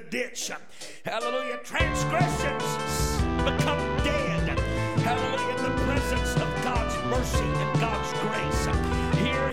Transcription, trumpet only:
0, 0, Header, 1, 2, 480
1, 0, Start_track
1, 0, Tempo, 396040
1, 491, Time_signature, 7, 3, 24, 8
1, 11520, End_track
2, 0, Start_track
2, 0, Title_t, "Trumpet"
2, 0, Program_c, 0, 56
2, 1475, Note_on_c, 0, 74, 86
2, 1913, Note_off_c, 0, 74, 0
2, 2191, Note_on_c, 0, 72, 98
2, 2632, Note_off_c, 0, 72, 0
2, 2675, Note_on_c, 0, 69, 87
2, 3115, Note_off_c, 0, 69, 0
2, 3161, Note_on_c, 0, 69, 81
2, 3853, Note_on_c, 0, 67, 82
2, 3871, Note_off_c, 0, 69, 0
2, 4334, Note_on_c, 0, 71, 85
2, 4352, Note_off_c, 0, 67, 0
2, 4820, Note_on_c, 0, 74, 89
2, 4838, Note_off_c, 0, 71, 0
2, 5303, Note_off_c, 0, 74, 0
2, 5552, Note_on_c, 0, 72, 92
2, 6019, Note_on_c, 0, 69, 86
2, 6037, Note_off_c, 0, 72, 0
2, 6483, Note_on_c, 0, 71, 85
2, 6502, Note_off_c, 0, 69, 0
2, 7213, Note_off_c, 0, 71, 0
2, 7220, Note_on_c, 0, 71, 87
2, 7667, Note_off_c, 0, 71, 0
2, 7689, Note_on_c, 0, 71, 83
2, 8168, Note_on_c, 0, 74, 89
2, 8186, Note_off_c, 0, 71, 0
2, 8654, Note_off_c, 0, 74, 0
2, 8922, Note_on_c, 0, 72, 88
2, 8990, Note_on_c, 0, 71, 66
2, 9008, Note_off_c, 0, 72, 0
2, 9082, Note_on_c, 0, 72, 86
2, 9100, Note_off_c, 0, 71, 0
2, 9389, Note_on_c, 0, 69, 80
2, 9408, Note_off_c, 0, 72, 0
2, 9843, Note_off_c, 0, 69, 0
2, 9851, Note_on_c, 0, 69, 81
2, 10588, Note_on_c, 0, 67, 79
2, 10606, Note_off_c, 0, 69, 0
2, 11044, Note_on_c, 0, 71, 78
2, 11062, Note_off_c, 0, 67, 0
2, 11520, Note_off_c, 0, 71, 0
2, 11520, End_track
0, 0, End_of_file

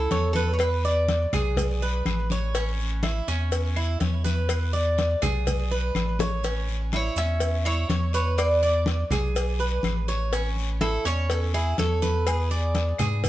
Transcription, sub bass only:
0, 0, Header, 1, 2, 480
1, 0, Start_track
1, 0, Key_signature, 3, "major"
1, 0, Tempo, 486224
1, 592, Time_signature, 4, 2, 24, 8
1, 13117, End_track
2, 0, Start_track
2, 0, Title_t, "Sub bass"
2, 0, Program_c, 0, 38
2, 113, Note_on_c, 0, 40, 100
2, 1250, Note_off_c, 0, 40, 0
2, 1317, Note_on_c, 0, 35, 102
2, 1996, Note_off_c, 0, 35, 0
2, 2035, Note_on_c, 0, 33, 104
2, 3172, Note_off_c, 0, 33, 0
2, 3237, Note_on_c, 0, 40, 92
2, 3917, Note_off_c, 0, 40, 0
2, 3956, Note_on_c, 0, 40, 97
2, 5092, Note_off_c, 0, 40, 0
2, 5155, Note_on_c, 0, 35, 98
2, 5836, Note_off_c, 0, 35, 0
2, 5871, Note_on_c, 0, 33, 98
2, 7010, Note_off_c, 0, 33, 0
2, 7066, Note_on_c, 0, 40, 91
2, 7751, Note_off_c, 0, 40, 0
2, 7788, Note_on_c, 0, 40, 100
2, 8927, Note_off_c, 0, 40, 0
2, 8982, Note_on_c, 0, 35, 100
2, 9667, Note_off_c, 0, 35, 0
2, 9703, Note_on_c, 0, 33, 101
2, 10843, Note_off_c, 0, 33, 0
2, 10911, Note_on_c, 0, 40, 92
2, 11590, Note_off_c, 0, 40, 0
2, 11638, Note_on_c, 0, 40, 98
2, 12768, Note_off_c, 0, 40, 0
2, 12823, Note_on_c, 0, 44, 98
2, 13117, Note_off_c, 0, 44, 0
2, 13117, End_track
0, 0, End_of_file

